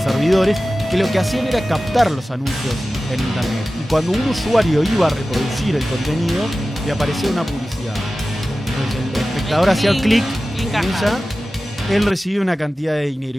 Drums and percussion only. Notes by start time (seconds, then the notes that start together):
0.08 snare, open hi-hat
0.32 kick, open hi-hat
0.44 kick
0.56 kick, open hi-hat
0.79 kick, open hi-hat
0.92 kick
1.04 snare, open hi-hat
1.27 kick, open hi-hat
1.51 kick, open hi-hat
1.75 kick, open hi-hat
1.87 kick
1.99 kick, crash
2.47 kick, crash
2.71 kick, crash
2.95 kick, crash
3.19 kick, crash
3.42 kick, snare, crash
3.66 kick, crash
3.90 kick, crash
4.14 kick, crash
4.38 kick, crash
4.62 kick, crash
4.86 kick, crash
5.10 kick, crash
5.34 kick, snare, crash
5.57 kick, crash
5.81 kick, crash
6.05 kick, crash
6.29 kick, crash
6.52 kick, crash
6.76 kick, crash
7.00 kick, crash
7.24 kick, snare, crash
7.48 kick, crash
7.72 kick, crash
7.95 kick, crash
8.19 kick, crash
8.43 kick, crash
8.67 kick, crash
8.91 kick, crash
9.15 kick, snare, crash
9.39 kick, crash
9.63 kick, snare
9.87 mid tom
9.99 kick
10.11 kick, splash, crash
10.35 kick, crash
10.59 kick, crash
10.83 kick, crash
11.07 kick, snare, crash
11.31 kick, crash
11.54 kick, crash
11.78 kick, crash
12.02 kick, crash